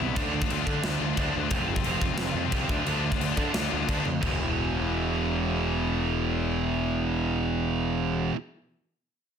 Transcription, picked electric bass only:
0.01 0.17 C2 loud
0.17 0.39 D2 loud
0.51 0.62 D2 medium
0.67 0.78 D3 loud
0.84 0.95 D2 loud
1.00 1.12 D2 loud
1.18 1.29 D2 loud
1.36 1.47 D2 loud
1.51 1.62 F1 medium
1.68 1.79 F1 loud
1.85 1.97 F1 medium
2.02 2.13 F1 medium
2.17 2.29 F1 medium
2.34 2.46 F2 loud
2.52 2.64 C2 medium
2.69 2.81 D2 loud
2.85 3.09 D2 medium
3.20 3.32 D2 medium
3.37 3.49 D3 loud
3.55 3.66 D2 medium
3.73 3.84 D2 loud
3.89 4.00 D2 medium
4.07 4.18 F2 medium
4.23 8.30 E1 medium

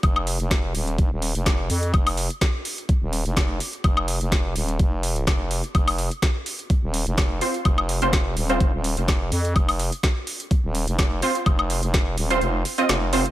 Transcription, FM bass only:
0.03 0.38 F1 medium
0.40 0.73 F1 loud
0.75 0.97 D#1 medium
0.98 1.09 F1 loud
1.11 1.33 D#1 medium
1.35 1.68 F1 medium
1.70 1.92 F2 medium
1.94 2.28 F1 medium
3.02 3.24 D#1 loud
3.26 3.35 F1 loud
3.37 3.59 F1 medium
3.84 4.19 F1 medium
4.21 4.54 F1 medium
4.56 4.78 D#1 loud
4.79 5.25 F1 loud
5.27 5.62 F1 medium
5.75 6.09 F1 medium
6.83 7.05 D#1 medium
7.07 7.16 F1 loud
7.18 7.40 F1 medium
7.65 8.00 F1 medium
8.02 8.35 F1 medium
8.37 8.59 D#1 loud
8.60 8.71 F1 loud
8.73 8.95 D#1 medium
8.97 9.30 F1 loud
9.32 9.54 F2 medium
9.56 9.90 F1 medium
10.64 10.86 D#1 loud
10.88 10.97 F1 medium
10.99 11.21 F1 loud
11.46 11.81 F1 medium
11.83 12.16 F1 loud
12.18 12.40 D#1 medium
12.41 12.63 F1 loud
12.89 13.24 F1 medium
13.26 13.31 F1 loud

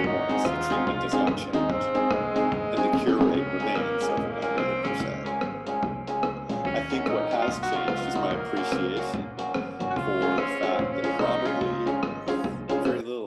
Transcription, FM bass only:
0.05 0.40 G#1 loud
0.46 0.81 D#2 loud
0.87 1.22 C2 loud
1.29 1.50 G#1 loud
1.54 1.68 D#2 loud
1.70 2.05 G#1 loud
2.11 2.46 C2 loud
2.52 2.87 G#1 loud
2.94 3.15 F#1 loud
3.19 3.33 G#1 loud
3.35 3.70 C#2 loud
3.77 4.12 G#1 loud
4.18 4.53 A#1 loud
4.60 4.81 C2 loud
4.85 4.98 G#1 loud
5.00 5.35 C#2 loud
5.43 5.77 G#1 medium
5.83 6.18 C2 loud
6.24 6.46 C#2 medium
6.49 6.63 A#1 loud
6.66 7.01 D#2 medium
7.07 7.42 A#1 medium
7.48 7.83 C2 loud
7.90 8.11 C#2 loud
8.15 8.29 C#2 loud
8.31 8.66 F#1 medium
8.73 9.08 C#2 medium
9.14 9.49 A#1 loud
9.56 9.77 F#1 medium
9.81 9.95 G#1 loud
9.97 10.39 C#2 loud
10.38 10.73 G#1 medium
10.79 11.14 A#1 loud
11.20 11.56 C2 loud
11.62 11.97 C#2 loud
12.03 12.38 G#1 medium
12.45 12.80 C2 loud
12.86 13.01 A#1 medium

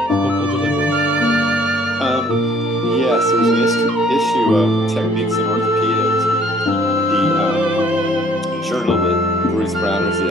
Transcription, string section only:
0.07 2.26 G2 medium
0.07 2.26 D3 medium
0.07 2.27 A#3 medium
2.25 4.45 A#2 medium
2.25 6.62 F3 medium
2.25 4.44 D4 medium
4.48 6.65 A2 medium
4.48 8.83 C4 medium
6.67 8.85 G2 medium
6.67 8.85 E3 medium
6.67 10.29 G3 medium
8.86 10.29 F3 medium
8.86 10.29 A3 medium

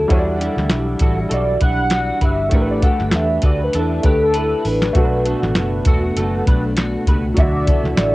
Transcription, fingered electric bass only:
0.10 0.48 E2 loud
0.57 0.68 D2 medium
0.71 0.95 B1 loud
1.00 1.25 A1 medium
1.31 1.56 B1 medium
1.61 2.10 B1 medium
2.21 2.52 G1 medium
2.52 2.90 A1 medium
3.00 3.11 G1 medium
3.13 3.38 E2 medium
3.43 3.68 D2 medium
3.74 3.98 E2 medium
4.04 4.53 D2 medium
4.65 4.89 A1 medium
4.95 5.33 B1 loud
5.43 5.54 A1 medium
5.55 5.80 F#1 loud
5.86 6.10 E1 medium
6.16 6.41 F#1 medium
6.47 6.95 B1 medium
7.07 7.31 C#2 medium
7.37 7.75 D2 medium
7.84 7.95 C#2 medium
7.98 8.14 A1 loud

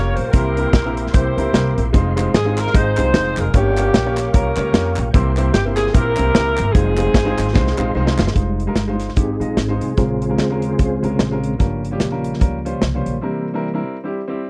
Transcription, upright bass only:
0.00 0.14 F1 medium
0.18 0.32 A#1 medium
0.34 0.68 C2 loud
0.73 1.07 A#1 medium
1.14 1.34 C2 medium
1.37 1.51 C#2 medium
1.53 1.74 C2 loud
1.78 1.92 A#1 medium
1.94 2.28 F1 loud
2.34 2.68 G#1 medium
2.74 2.94 G#1 medium
2.98 3.12 C2 medium
3.14 3.34 F1 medium
3.37 3.51 F1 medium
3.54 3.88 G1 loud
3.93 4.28 A#1 medium
4.34 4.54 C2 medium
4.57 4.71 C#2 medium
4.73 4.94 F2 medium
4.98 5.12 A#1 loud
5.14 5.48 C2 loud
5.53 5.88 G1 medium
5.94 6.15 A#1 loud
6.19 6.33 C2 medium
6.35 6.55 C#2 loud
6.59 6.73 G1 loud
6.75 7.09 F1 loud
7.14 7.35 G1 medium
7.39 7.53 G#1 medium
7.55 7.76 C2 medium
7.78 7.92 A#1 medium
7.95 8.20 C2 medium
8.19 8.33 G1 medium
8.36 8.70 F1 medium
8.75 9.10 G1 medium
9.17 9.38 G#1 medium
9.40 9.54 A#1 medium
9.57 9.78 G#1 medium
9.81 9.95 C2 medium
9.97 10.32 A#1 medium
10.38 10.72 D#2 medium
10.79 10.99 C#2 medium
11.03 11.17 C2 medium
11.19 11.54 A#1 medium
11.60 11.95 G1 medium
12.00 12.35 A#1 medium
12.41 12.76 C#2 medium
12.82 13.02 C2 medium
13.06 13.20 A#1 medium

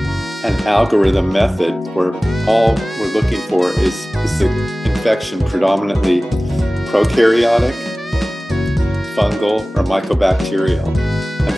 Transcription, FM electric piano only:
0.00 1.64 E3 medium
0.00 1.64 A#3 medium
0.00 1.65 C#4 medium
0.00 1.65 F#4 medium
1.68 2.22 E3 medium
1.68 2.23 A#3 medium
1.68 2.23 C#4 medium
1.68 2.23 F#4 medium
1.68 1.94 E5 medium
1.96 2.21 G#5 medium
2.22 4.37 D#3 medium
2.22 4.37 G#3 medium
2.22 2.32 A#3 soft
2.22 4.38 F#4 medium
4.40 6.28 D#3 medium
4.40 6.28 G#3 medium
4.40 6.28 B3 medium
4.40 6.29 F#4 medium
5.78 6.03 B5 medium
6.05 6.55 E5 medium
6.31 8.45 E3 medium
6.31 8.46 A#3 medium
6.31 8.46 C#4 medium
6.31 8.46 F#4 medium
8.49 10.37 E3 medium
8.49 10.37 A#3 medium
8.49 10.37 C#4 medium
8.49 10.38 F#4 medium
10.41 10.95 E3 medium
10.41 10.95 A#3 medium
10.41 10.96 C#4 medium
10.41 10.96 F#4 medium
10.94 11.57 D#3 medium
10.94 11.57 G#3 medium
10.94 11.57 B3 medium
10.94 11.57 F#4 medium

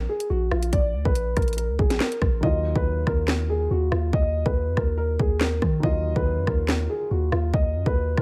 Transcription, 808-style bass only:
0.30 0.51 A#1 loud
0.51 0.72 A#1 loud
0.73 0.95 A#1 loud
0.94 1.05 D2 loud
1.05 1.35 A#1 loud
1.37 1.71 A#1 loud
1.69 1.79 D2 loud
1.79 2.00 A#1 loud
2.22 2.42 A#1 loud
2.43 2.74 D#2 loud
2.76 3.06 D#2 loud
3.07 3.68 D#2 loud
3.71 3.91 D#2 loud
3.92 4.12 D#2 loud
4.13 4.44 D#2 loud
4.46 4.69 D#2 loud
4.67 4.77 F2 loud
4.77 5.18 D#2 loud
5.19 5.60 D#2 loud
5.62 5.83 D#3 loud
5.83 6.15 D#2 loud
6.16 6.39 D#2 loud
6.37 6.47 F#2 loud
6.47 6.88 D#2 loud
7.11 7.31 D#2 loud
7.32 7.53 D#2 loud
7.54 7.76 D#2 loud
7.75 7.86 F#2 loud
7.86 8.16 D#2 loud
8.18 8.21 D#2 loud

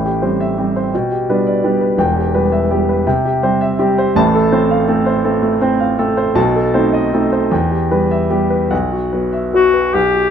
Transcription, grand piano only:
0.00 0.20 A1 medium
0.00 0.21 A2 medium
0.00 0.15 G5 medium
0.05 0.33 G4 medium
0.22 0.54 G3 medium
0.22 0.54 C4 medium
0.22 0.50 C5 medium
0.40 0.68 E5 medium
0.58 0.90 G3 medium
0.58 0.90 C4 medium
0.58 0.86 G4 medium
0.76 0.93 C5 medium
0.94 1.28 B2 medium
0.94 1.22 G5 medium
1.12 1.39 G4 medium
1.30 1.60 G3 medium
1.30 1.61 B3 medium
1.30 1.61 D4 medium
1.30 1.57 B4 medium
1.46 1.74 D5 medium
1.64 1.96 G3 medium
1.64 1.96 B3 medium
1.64 1.96 D4 medium
1.64 1.92 G4 medium
1.81 1.99 B4 medium
1.98 2.33 E1 medium
1.98 2.34 E2 medium
1.98 2.27 G5 medium
2.16 2.45 G4 medium
2.34 2.67 G3 medium
2.34 2.68 B3 medium
2.34 2.64 B4 medium
2.52 2.81 E5 medium
2.71 3.03 G3 medium
2.71 3.03 B3 medium
2.71 3.00 G4 medium
2.89 3.07 B4 medium
3.07 3.42 C3 medium
3.07 3.36 G5 medium
3.25 3.54 G4 medium
3.43 3.76 G3 medium
3.43 3.76 C4 medium
3.43 3.72 C5 medium
3.61 3.90 E5 medium
3.79 4.12 G3 medium
3.79 4.12 C4 medium
3.79 4.09 G4 medium
3.98 4.16 C5 medium
4.16 4.51 A1 medium
4.16 4.52 A2 medium
4.16 4.45 A5 medium
4.35 4.64 A4 medium
4.52 4.85 A3 medium
4.52 4.85 C4 medium
4.52 4.81 C5 medium
4.71 5.00 F5 medium
4.88 5.21 A3 medium
4.88 5.22 C4 medium
4.88 5.18 A4 medium
5.06 5.36 C5 medium
5.24 5.41 A3 medium
5.24 5.58 C4 medium
5.24 5.54 A4 medium
5.42 5.60 A3 medium
5.61 5.95 A3 medium
5.61 5.96 C4 medium
5.61 5.92 C5 medium
5.80 6.11 F5 medium
5.99 6.33 A3 medium
5.99 6.34 C4 medium
5.99 6.29 A4 medium
6.17 6.37 C5 medium
6.35 6.73 B1 medium
6.35 6.73 B2 medium
6.35 6.67 A5 medium
6.55 6.86 A4 medium
6.74 7.09 A3 medium
6.74 7.09 C4 medium
6.74 7.10 D#4 medium
6.74 7.06 C5 medium
6.93 7.25 D#5 medium
7.13 7.48 A3 medium
7.13 7.49 C4 medium
7.13 7.49 D#4 medium
7.13 7.45 A4 medium
7.32 7.52 C5 medium
7.51 7.90 E2 medium
7.51 7.84 G5 medium
7.71 8.04 G4 medium
7.91 8.27 G3 medium
7.91 8.28 B3 medium
7.91 8.24 B4 medium
8.11 8.44 E5 medium
8.30 8.68 G3 medium
8.30 8.68 B3 medium
8.30 8.63 G4 medium
8.50 8.71 B4 medium
8.71 9.11 B1 medium
8.71 9.04 F#5 medium
8.92 9.25 F#4 medium
9.13 9.50 F#3 medium
9.13 9.50 B3 medium
9.13 9.46 B4 medium
9.33 9.66 E5 medium
9.53 9.91 F#3 medium
9.53 9.91 B3 medium
9.53 9.87 F#4 medium
9.74 9.95 B4 medium
9.94 10.30 B1 medium
9.94 10.28 F#5 medium
10.15 10.30 F#4 medium

